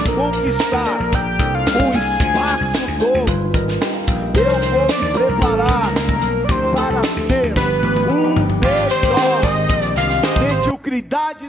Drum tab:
CC |----------------|----------------|----------------|----------------|
HH |x-x-x-x-x-x-x-x-|x-x-x-x-x-x-x-x-|x-x-x-x-x-x-x-x-|x-x-x-x---------|
SD |----o-------o---|-o--o------oo---|-oo-o------oo---|----o---o-------|
T1 |----------------|----------------|----------------|----------oo----|
T2 |----------------|----------------|----------------|------------o---|
FT |----------------|----------------|----------------|--------------oo|
BD |o-------o-o--o--|o-------o-o---o-|o-------o-o--o--|o-----o-o-------|

CC |x---------------|
HH |-xxx-xxxxxxx-xxx|
SD |----o-----ooo---|
T1 |----------------|
T2 |----------------|
FT |----------------|
BD |o--o--o-o----o--|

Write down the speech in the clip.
conquistar um espaço novo. Eu vou me preparar para ser o melhor. Mediocridade